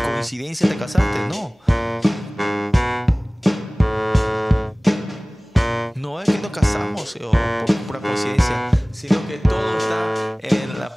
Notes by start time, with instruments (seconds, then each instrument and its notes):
Already playing: baritone saxophone A#2
0.61 cross-stick, snare, closed hi-hat
0.98 baritone saxophone G#2, kick
1.32 closed hi-hat
1.69 baritone saxophone A#2, kick, closed hi-hat
2.02 cross-stick, snare, closed hi-hat
2.39 baritone saxophone G#2, snare
2.74 baritone saxophone B2, kick, closed hi-hat
3.08 kick
3.43 cross-stick, snare, closed hi-hat
3.80 baritone saxophone A2, kick
4.15 kick, closed hi-hat
4.51 kick
4.84 cross-stick, snare, closed hi-hat
5.08 snare
5.56 baritone saxophone A#2, kick, closed hi-hat
6.25 cross-stick, snare, closed hi-hat
6.62 baritone saxophone G#2, kick
6.97 closed hi-hat
7.33 baritone saxophone A#2, kick
7.67 cross-stick, snare, closed hi-hat
8.04 baritone saxophone G#2
8.39 baritone saxophone B2, kick, closed hi-hat
8.73 kick
9.08 cross-stick, snare, closed hi-hat
9.45 baritone saxophone A2, kick
9.80 closed hi-hat
10.16 closed hi-hat
10.49 cross-stick, snare, closed hi-hat
10.73 snare